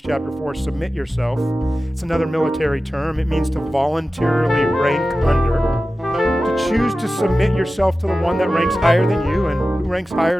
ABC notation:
X:1
M:4/4
L:1/8
Q:"Swing" 1/4=233
K:Fmix
V:1 name="Trumpet"
z8 | z8 | z8 | z8 |
F2 A2 c B2 A | G2 =E3 z G A- | A c2 A G F G A- | A3 z3 ^G B- |
B _d2 B c B _A c- | c3 z4 z |]
V:2 name="Grand piano"
[CEGB]4- [CEGB] z3 | z2 [CEGB]3 z3 | [CEGB] z [CEGB] z4 z | z [DEGB] z [CEGA] z4 |
[CDFA] z2 [CDFA] z4 | [B,D=EG] z2 [B,_DEG] z4 | [CDFA]3 z4 [_D=D_GA] | z2 [_D=D^FA] z4 z |
[B,_DE_A]3 z2 [B,DEA] z2 | z2 [B,DEG] z3 [A,CEG] z |]
V:3 name="Tenor saxophone" clef=bass
z8 | z8 | z8 | z8 |
D,2 F,2 A, F,2 F, | =E,2 B,,3 z E, F,- | F, A,2 F, D, D, D, _G,- | _G,3 z3 =E, ^F,- |
^F, B,2 _G, _A, G, E, =G,- | G,3 z4 z |]
V:4 name="Upright bass" clef=bass
F,,,4 C,,4 | B,,,4 C,,3 =E,, | F,,3 E,, C,,4 | C,,3 C, F,,3 F,, |
B,,,3 A,,, F,,,3 _C,, | =E,,,4 A,,,3 z | D,,3 z A,,4 | =B,,,2 F,,2 =E,,4 |
_G,,2- (3G,, _A,, F,, B,,2- (3B,, A,, =G,, | C,,4 F,,4 |]